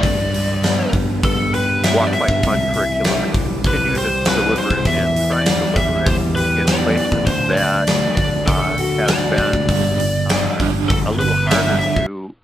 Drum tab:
HH |o-o-o-o-o-o-o-o-|o-o-o-o-o-o-o-o-|o-o-o-o-o-o-o-o-|o-o-o-o-o-o-o-o-|
SD |----o-------o---|----o-------o---|----o-------o---|----o-------o---|
BD |o-----o-o------o|o-----o-o------o|o-----o-o------o|o-----o-o-----oo|

HH |o-o-o-o-o-o-o-o-|
SD |----o-------o---|
BD |o-----o-o------o|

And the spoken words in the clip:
uh, walk bike fun curriculum and continue to deliver it and try and deliver it in places that uh, have been uh, a little harder to